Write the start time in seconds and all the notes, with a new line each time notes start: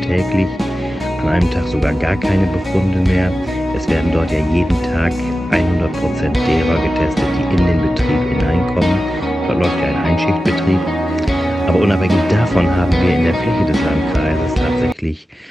Already playing: B1 D#3 F#3 B3 C#4 F#4 A#4
0.18 B1 D#4, closed hi-hat
0.59 B1 C#4, snare, closed hi-hat
1.00 B1 D#4, closed hi-hat
1.41 B1 B3, kick, closed hi-hat
1.82 B1, kick, closed hi-hat
2.23 B1 D#4, snare, closed hi-hat
2.64 A#1 C#4, closed hi-hat
3.05 B1 G#3 C#4, kick, closed hi-hat
3.47 B1 D#4, closed hi-hat
3.88 B1 C#4, snare, closed hi-hat
4.29 B1 D#4, closed hi-hat
4.70 B1 B3, kick, closed hi-hat
5.11 B1, closed hi-hat
5.52 B1 D#4, snare, closed hi-hat
5.94 A#1 C#4, closed hi-hat
6.34 B1 B2 D#3 F#3 B3 F#4 A#4, kick, crash
6.74 B1 B3 D#4 F#4 A#4
6.79 F#3
7.15 B1 B2 D#3 F#3 B3 C#4 F#4 A#4, snare, ride, tambourine
7.57 B1 B3 D#4 F#4 A#4, kick
7.61 F#3
7.98 B1 F#3 B3 F#4, kick, ride
8.02 A#4
8.38 B1 B3 F#4 A#4, kick
8.43 F#3
8.80 B1 B2 D#3 F#3 B3 D#4 F#4 A#4, snare, ride, tambourine
9.21 D#2 B3 C#4 F#4 A#4
9.26 F#3
9.62 E2 E3 F#3 G#3 C#4 F#4 G#4, ride
10.03 E2 D#4 F#4 G#4
10.08 C#4
10.45 E2 E3 F#3 C#4 F#4 G#4, snare, ride, tambourine
10.85 E2 D#4 F#4 G#4
10.90 C#4
11.26 E2 F#3 C#4 F#4, kick, ride
11.31 G#4
11.67 E2 F#4 G#4
11.72 C#4
12.08 E2 E3 F#3 C#4 D#4 F#4 G#4, snare, ride, tambourine
12.49 A#1 C#4 F#4 G#4
12.54 C#4
12.91 B1 B2 D#3 F#3 B3 D#4 A#4, kick, ride
13.32 B1 B3 D#4 A#4
13.36 F#3
13.73 B1 B2 D#3 F#3 B3 C#4 D#4 A#4, snare, ride, tambourine
14.14 B1 B3 D#4 A#4, kick
14.18 F#3
14.55 B1 F#3 B3 D#4, kick, ride
14.60 A#4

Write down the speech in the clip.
täglich. An einem Tag sogar gar keine Befunde mehr. Es werden dort ja jeden Tag 100 Prozent derer getestet, die in den Betrieb hineinkommen. Dort läuft ja ein Einschichtbetrieb. Aber unabhängig davon haben wir in der Fläche des Landkreises tatsächlich